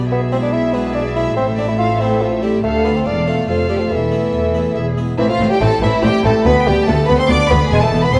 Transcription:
Already playing: B1 B2
0.10 B3 G#4 B4 E5
0.32 G#3 C4 D4 E4 C5
0.42 D4 D5
0.52 E4 E5
0.73 G#3 B3 D4 E4 B4
0.95 D4 D5
1.16 G#3 D4 E4 E5
1.36 A1 A2 C4 A4 C5
1.58 A3 C4 D4 E4 D5
1.69 E4 E5
1.78 F4 F5
2.00 A3 C4 E4 C5
2.22 F3 F4
2.42 G3 A3 C4 E4 G4
2.63 D2 A3 A4 F5
2.85 A3 B3 D4 F4 B4
2.96 C4 C5
3.06 E1 E2 D4 A4 D5 F5
3.27 A3 D4 F4 A4
3.48 F1 F2 F3 F4 A4 F5
3.69 G3 A3 D4 F4 G4
3.80 F3 F4
3.90 E1 E2 E3 E4 A4 E5
4.11 A3 B3 E4
4.33 E2 E3
4.54 A3 B3 E4
4.76 E1 E2 G#4 E5
4.97 G#3 B3 E4
5.18 A1 A2 E3 C4 E4 E5
5.29 F3 F4 F5
5.39 A1 A2 C4
5.50 G3 G4 G5
5.61 A1 A2 A3 C4 E4 A4 A5
5.82 A1 A2 E3 C4 E4 E5
6.03 A1 A2 G3 C4 E4 G4 G5
6.23 A1 A2 A3 C4 A4 A5
6.45 D2 B3 B4 B5
6.66 D2 G3 B3 G4 G5
6.87 D2 A3 B3 D4 F4 A4 A5
7.07 D2 B3 B4 B5
7.17 C4 C5 C6
7.28 D2 B3 D4 F4 D5 D6
7.50 D2 B3 B4 B5
7.70 E1 E2 G#3 B3 G#4 G#5
7.81 A3 A4 A5
7.92 E1 E2 B3
8.03 B3 B4 B5
8.13 E1 E2 B3 C4 E4 C5 C6

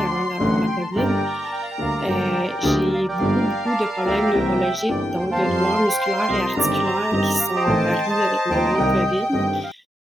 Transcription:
Already playing: D5 F#5 A5 C6
0.09 G5
0.14 F#5
0.26 D5
0.39 A1 A2 D3 F#3 A3 F#4 F#5
0.67 G5
0.82 A5
0.94 G1 G2 D3 G3 A#3 G4 A#4 D5 G5 A#5
1.44 A5
1.52 G5
1.62 F5
1.71 G5
1.78 D2 D3 G3 A#3 G4 F5
2.06 G1 G2 D3 G3 A#3 G4 D5 G5
2.10 A#4
2.63 D2 D3 G3 A#3 G4 D#5
2.94 F5
3.09 A#4 D5 G5
3.20 G1 G2 F3 A#3 D4 G4 F5
3.65 D5 F5 A5
4.04 D2 D3 F3 A#3 D4 G4 E5 G5 A#5
4.32 C2 C3 E3 A#3 C4 G4 G5
4.62 G5
4.77 E5
4.88 G1 G2 E3 A#3 C4 G4 D5
5.18 D#2 C5
5.23 D2
5.30 D#2 C5 F5 A5
5.36 E2
5.42 F2 F3 G3 C4 G4 C6
5.88 C5 G5
5.99 C6
6.28 C2 C3 F3 G3 C4 G4 D#5
6.54 G1 G2 D#3 G3 C4 G4 A#5
6.58 G4 D5
6.86 C5
7.11 G1 G2 D#3 G3 C4 G4 D#5
7.40 F5
7.56 C5 D#5 G5
7.65 A1 A2 D#3 A3 C4 A4 A5
8.10 C5 D#5 A5
8.49 D#1 D#2 D#3 A3 C4 A4 D#5 G5 A#5
8.76 C2 C3 D#3 G3 C4 G4 G5
9.08 G5
9.21 D#5
9.32 G1 G2 D#3 G3 C4 G4 D#5
9.64 F5

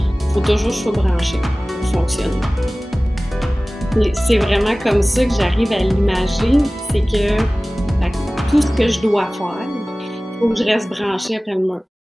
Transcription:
Already playing: F#1 C#4 F#4 A4 E5 F#5 G#5 C#6
0.20 C#2 C#3 F#3 A3 E4, open hi-hat
0.34 C#3 F#3 A3 F#4, closed hi-hat, high conga
0.45 kick, clap, closed hi-hat
0.59 F#1, closed hi-hat
0.64 closed hi-hat
0.70 C#3 F#3 A3 E4, open hi-hat, high conga
0.84 closed hi-hat
0.94 B1 B3 D5 F#5, kick, closed hi-hat
1.08 high conga
1.19 E4, finger snap, open hi-hat, low conga
1.33 B1 F#3 B3 D4 A4, closed hi-hat
1.44 kick, clap, closed hi-hat, high conga
1.58 F#3 B3 D4 A4
1.69 F#4, open hi-hat
1.82 B1 F#4, closed hi-hat, high conga
1.94 F#3 B3 D4 A4, kick, closed hi-hat
2.18 F#1 A4, open hi-hat
2.32 closed hi-hat, high conga
2.43 kick, clap, closed hi-hat
2.57 B1 F#3 B3 D4 A4 B4, closed hi-hat
2.63 closed hi-hat
2.68 open hi-hat, high conga
2.82 closed hi-hat
2.93 E1 G3 E4 E5, kick, closed hi-hat
3.06 high conga
3.17 finger snap, open hi-hat, low conga
3.31 E1 B3 E4 G4 B4 D5, closed hi-hat
3.42 B4, kick, clap, closed hi-hat, high conga
3.56 B3 E4 G4 D5
3.67 B5, open hi-hat
3.81 E1 F#5, closed hi-hat, high conga, low conga
3.92 B3 E4 G4 D5, kick, closed hi-hat
4.17 B1 E5, open hi-hat
4.31 B3 E4 G4 D5, closed hi-hat, high conga
4.41 kick, clap, closed hi-hat
4.55 E1 B3 E4 G4 D5, closed hi-hat
4.61 closed hi-hat
4.66 open hi-hat, high conga
4.80 E3 A3 C4 G4, closed hi-hat
4.91 A1 A3 G4 A4 C5 E5, kick, closed hi-hat
5.05 high conga
5.12 E5, finger snap, open hi-hat, low conga
5.30 A1 E3 A3 C4 G4, closed hi-hat
5.41 kick, clap, closed hi-hat, high conga
5.55 E3 A3 C4 G4
5.66 open hi-hat
5.79 A1 B5, closed hi-hat, high conga
5.90 E3 A3 C4 G4, kick, closed hi-hat
6.15 E1, open hi-hat
6.29 closed hi-hat, high conga
6.40 kick, clap, closed hi-hat
6.54 A1 E3 A3 C4 G4, closed hi-hat
6.59 closed hi-hat
6.65 open hi-hat, high conga
6.79 closed hi-hat
6.89 F#1 F#4 C#5 E5, kick, closed hi-hat
7.03 high conga
7.14 finger snap, open hi-hat, low conga
7.27 F#1 C#3 F#3 A3 E4 C#6, closed hi-hat
7.39 kick, clap, closed hi-hat, high conga
7.53 C#3 F#3 A3 E4
7.64 open hi-hat
7.78 F#1 G#5, closed hi-hat, high conga, low conga
7.89 C#3 F#3 A3 E4, kick, closed hi-hat
8.03 clap
8.13 F#1 C#3 F#3 A3 E4, open hi-hat, high tom
8.27 C#3 F#3 A3 F#4, closed hi-hat, high conga
8.38 kick, clap, closed hi-hat, mid tom
8.52 C#2, closed hi-hat, mid tom
8.58 closed hi-hat
8.63 C#3 F#3 A3 E4, open hi-hat, high conga
8.77 finger snap, closed hi-hat, mid tom
8.88 B3 F#4 A4 D5 F#5, crash
9.27 F#3 B3 D4 A4
9.51 F#3 B3 D4 A4
9.87 F#3 B3 D4 A4
10.51 F#3 B3 D4 A4
10.86 E4 G4 G5
11.17 B5

